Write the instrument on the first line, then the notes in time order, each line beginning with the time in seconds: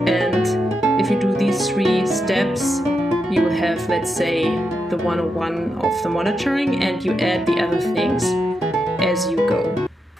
nylon-string guitar
Already playing: B2
0.07 E4
0.20 G#4
0.33 A2 A3 F#4
0.71 G#4
0.83 B2 C#4 A4
1.08 B3 G#4
1.35 C#3
1.48 F#4
1.60 B3 G#4
1.85 D3 A3 F#4
2.10 G#3 E4
2.23 F#3
2.35 D3 B3
2.60 F2 F3 C#4
2.85 F#3 D4
2.98 F3
3.11 F4
3.24 F#4
3.36 F#2 A3 E4
3.76 A2 F#4
3.89 A4
4.02 F#4
4.16 C#3 B3 G#4
4.43 A3 F#4
4.57 F3
4.71 G#3 F4
4.99 F#2 A3 F#4
5.56 G#2
5.83 A4
6.11 E2
6.26 G#4
6.40 F#4
6.67 F#3 C#4
7.08 A3 D4
7.21 G#3 E4
7.34 F#3
7.47 F3 F4
7.72 F#4
7.84 A3
7.97 G#3 G#4
8.10 F3
8.22 F#3 F#4
8.61 E3 G#4
8.74 D3 A4
8.86 E3
8.99 F#3 C#5
9.37 G#3 B4
9.51 F#3 A4
9.64 E3
9.77 D3 F#4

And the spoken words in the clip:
And if you do these three steps, you will have, let's say, the 101 of the monitoring, and you add the other things as you go.